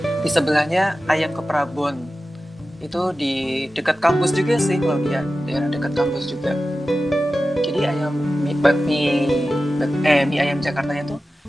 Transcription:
\new Staff \with { instrumentName = "Nylon-string guitar" } { \time 4/4 \key d \major \tempo 4 = 65 << { d''4 cis''2~ cis''8 r8 | fis'16 a'16 g'16 b'16 a'4 b'8 cis''8 b'16 d''16 cis''16 b'16 | a'4 b'8 c''16 b'16 a'8 fis'4 r8 | } \\ { <a, e e'>4 <a, e e'>2. | d8 fis8 <fis d'>8 d'8 d8 fis8 <fis d'>8 d'8 | d8 fis8 <fis d'>8 d'8 d8 fis8 <fis d'>8 d'8 | } >> }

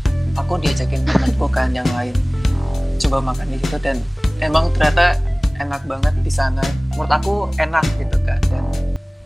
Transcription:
<<
  \new Staff \with { instrumentName = "Upright bass" } { \clef bass \time 5/4 \key f \minor \tempo 4 = 100 f,,4 c,2 aes,,8 f,,8 f,,4 | f,,2 aes,,8 f,,4. f,,4 | f,,4 c,2 aes,,8 f,,8 f,,4 | }
  \new DrumStaff \with { instrumentName = "Drums" } \drummode { \time 5/4 <hh bd>8 hh8 <hh sn>8 hh8 hh8 hh8 <hh sn>8 <hh bd>8 <hh bd>8 hh8 | <hh bd>8 hh8 <hh sn>8 hh8 <hh bd>8 hh8 <hh sn>8 hh8 <hh bd>8 hh8 | <hh bd>8 hh8 <hh sn>8 hh8 hh8 hh8 <hh sn>8 <hh bd>8 <hh bd>8 <hh sn>8 | }
>>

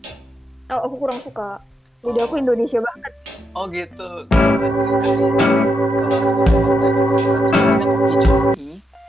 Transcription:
<<
  \new Staff \with { instrumentName = "Tonewheel organ" } { \time 12/8 \key a \mixolydian \tempo 4. = 56 r1. | <a, cis' g' b'>1. | }
  \new Staff \with { instrumentName = "Clean electric guitar" } { \time 12/8 \key a \mixolydian r1. | <a, g cis' e'>8 r4 <a, g cis' e'>8 r2 r8 <a, g cis' e'>8 r4 | }
  \new DrumStaff \with { instrumentName = "Drums" } \drummode { \time 12/8 hh4. hh4. hh4. hh4. | <hh bd>4 hh8 <hh ss>4 hh8 <hh bd>4 hh8 <hh ss>4 <hh bd>8 | }
>>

